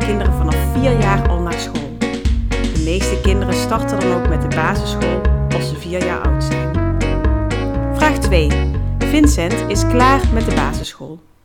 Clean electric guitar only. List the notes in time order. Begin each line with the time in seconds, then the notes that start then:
0.01 A#3 C#4 F#4
0.51 A#3 C#4 F#4
1.01 A#3 C#4 F#4
1.51 A#3 C#4 F#4
2.01 A#3 C#4 F#4
2.51 A#3 C#4 F#4
3.01 B3 D#4 F#4
3.51 B3 D#4 F#4
4.01 B3 D#4 F#4
4.51 B3 D#4 F#4
5.01 B3 D#4 F#4
5.51 B3 D#4 F#4
6.01 B3 D#4 F#4
6.51 B3 D#4 F#4
7.01 A#3 C#4 F#4
7.51 A#3 C#4 F#4
8.01 A#3 C#4 F#4
8.50 A#3 C#4 F#4
9.01 A#3 C#4 F#4
9.50 A#3 C#4 F#4
10.00 A#3 C#4 F#4
10.50 A#3 C#4 F#4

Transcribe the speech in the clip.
kinderen vanaf 4 jaar al naar school. De meeste kinderen starten dan ook met de basisschool als ze 4 jaar oud zijn. Vraag 2. Vincent is klaar met de basisschool.